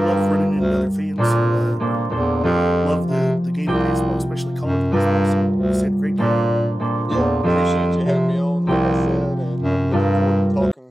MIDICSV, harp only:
0, 0, Header, 1, 2, 480
1, 0, Start_track
1, 0, Key_signature, -2, "minor"
1, 0, Tempo, 625000
1, 1869, Time_signature, 4, 2, 24, 8
1, 8230, End_track
2, 0, Start_track
2, 0, Title_t, "Harp"
2, 0, Program_c, 0, 46
2, 0, Note_on_c, 0, 43, 80
2, 0, Note_on_c, 0, 55, 88
2, 0, Note_on_c, 0, 65, 79
2, 0, Note_on_c, 0, 69, 80
2, 0, Note_on_c, 0, 70, 92
2, 905, Note_on_c, 0, 46, 94
2, 913, Note_on_c, 0, 58, 85
2, 915, Note_off_c, 0, 69, 0
2, 915, Note_on_c, 0, 62, 86
2, 918, Note_on_c, 0, 69, 80
2, 922, Note_on_c, 0, 72, 100
2, 947, Note_off_c, 0, 43, 0
2, 947, Note_off_c, 0, 55, 0
2, 964, Note_off_c, 0, 70, 0
2, 1360, Note_off_c, 0, 58, 0
2, 1362, Note_off_c, 0, 62, 0
2, 1364, Note_off_c, 0, 69, 0
2, 1366, Note_off_c, 0, 72, 0
2, 1371, Note_off_c, 0, 46, 0
2, 1381, Note_on_c, 0, 46, 75
2, 1385, Note_on_c, 0, 58, 71
2, 1388, Note_on_c, 0, 62, 68
2, 1392, Note_on_c, 0, 69, 68
2, 1396, Note_on_c, 0, 72, 80
2, 1606, Note_off_c, 0, 46, 0
2, 1609, Note_off_c, 0, 58, 0
2, 1614, Note_off_c, 0, 62, 0
2, 1615, Note_on_c, 0, 46, 75
2, 1616, Note_off_c, 0, 69, 0
2, 1617, Note_off_c, 0, 72, 0
2, 1619, Note_on_c, 0, 58, 66
2, 1622, Note_on_c, 0, 62, 63
2, 1625, Note_on_c, 0, 69, 72
2, 1630, Note_on_c, 0, 72, 84
2, 1849, Note_off_c, 0, 58, 0
2, 1851, Note_off_c, 0, 62, 0
2, 1852, Note_off_c, 0, 69, 0
2, 1855, Note_off_c, 0, 72, 0
2, 1867, Note_on_c, 0, 53, 87
2, 1872, Note_off_c, 0, 65, 0
2, 1875, Note_on_c, 0, 65, 79
2, 1877, Note_on_c, 0, 67, 79
2, 1881, Note_on_c, 0, 69, 81
2, 1884, Note_on_c, 0, 72, 106
2, 1907, Note_off_c, 0, 46, 0
2, 2816, Note_on_c, 0, 48, 94
2, 2820, Note_off_c, 0, 65, 0
2, 2820, Note_on_c, 0, 60, 86
2, 2823, Note_on_c, 0, 65, 87
2, 2824, Note_off_c, 0, 67, 0
2, 2827, Note_on_c, 0, 67, 78
2, 2831, Note_on_c, 0, 79, 106
2, 2867, Note_off_c, 0, 53, 0
2, 3404, Note_off_c, 0, 72, 0
2, 3567, Note_off_c, 0, 69, 0
2, 3777, Note_on_c, 0, 43, 85
2, 3781, Note_on_c, 0, 55, 86
2, 3782, Note_off_c, 0, 65, 0
2, 3785, Note_on_c, 0, 65, 80
2, 3788, Note_on_c, 0, 69, 82
2, 3792, Note_on_c, 0, 70, 98
2, 3827, Note_off_c, 0, 48, 0
2, 4023, Note_off_c, 0, 79, 0
2, 4635, Note_off_c, 0, 67, 0
2, 4749, Note_on_c, 0, 46, 95
2, 4753, Note_on_c, 0, 58, 86
2, 4757, Note_off_c, 0, 69, 0
2, 4757, Note_on_c, 0, 62, 86
2, 4760, Note_on_c, 0, 69, 83
2, 4764, Note_on_c, 0, 72, 102
2, 4787, Note_off_c, 0, 43, 0
2, 4787, Note_off_c, 0, 55, 0
2, 4806, Note_off_c, 0, 70, 0
2, 5124, Note_off_c, 0, 60, 0
2, 5201, Note_off_c, 0, 58, 0
2, 5203, Note_off_c, 0, 62, 0
2, 5205, Note_off_c, 0, 69, 0
2, 5207, Note_off_c, 0, 72, 0
2, 5211, Note_off_c, 0, 46, 0
2, 5220, Note_on_c, 0, 46, 77
2, 5224, Note_on_c, 0, 58, 70
2, 5228, Note_on_c, 0, 62, 67
2, 5232, Note_on_c, 0, 69, 70
2, 5235, Note_on_c, 0, 72, 76
2, 5445, Note_off_c, 0, 46, 0
2, 5448, Note_off_c, 0, 58, 0
2, 5453, Note_off_c, 0, 62, 0
2, 5454, Note_on_c, 0, 46, 75
2, 5455, Note_off_c, 0, 69, 0
2, 5457, Note_off_c, 0, 72, 0
2, 5457, Note_on_c, 0, 58, 66
2, 5461, Note_on_c, 0, 62, 66
2, 5465, Note_on_c, 0, 69, 68
2, 5469, Note_on_c, 0, 72, 87
2, 5688, Note_off_c, 0, 58, 0
2, 5690, Note_off_c, 0, 62, 0
2, 5692, Note_off_c, 0, 69, 0
2, 5694, Note_off_c, 0, 72, 0
2, 5709, Note_on_c, 0, 53, 86
2, 5710, Note_off_c, 0, 65, 0
2, 5713, Note_on_c, 0, 65, 78
2, 5716, Note_on_c, 0, 67, 78
2, 5719, Note_on_c, 0, 69, 83
2, 5723, Note_on_c, 0, 72, 104
2, 5747, Note_off_c, 0, 46, 0
2, 6657, Note_on_c, 0, 48, 92
2, 6661, Note_on_c, 0, 60, 86
2, 6662, Note_off_c, 0, 65, 0
2, 6665, Note_off_c, 0, 67, 0
2, 6665, Note_on_c, 0, 65, 85
2, 6668, Note_on_c, 0, 67, 83
2, 6672, Note_on_c, 0, 79, 106
2, 6707, Note_off_c, 0, 53, 0
2, 7243, Note_off_c, 0, 72, 0
2, 7406, Note_off_c, 0, 69, 0
2, 7619, Note_on_c, 0, 43, 83
2, 7622, Note_on_c, 0, 55, 90
2, 7623, Note_off_c, 0, 65, 0
2, 7626, Note_on_c, 0, 65, 79
2, 7630, Note_on_c, 0, 69, 81
2, 7634, Note_on_c, 0, 70, 95
2, 7667, Note_off_c, 0, 48, 0
2, 7865, Note_off_c, 0, 79, 0
2, 8230, Note_off_c, 0, 43, 0
2, 8230, Note_off_c, 0, 55, 0
2, 8230, Note_off_c, 0, 60, 0
2, 8230, Note_off_c, 0, 65, 0
2, 8230, Note_off_c, 0, 67, 0
2, 8230, Note_off_c, 0, 69, 0
2, 8230, Note_off_c, 0, 70, 0
2, 8230, End_track
0, 0, End_of_file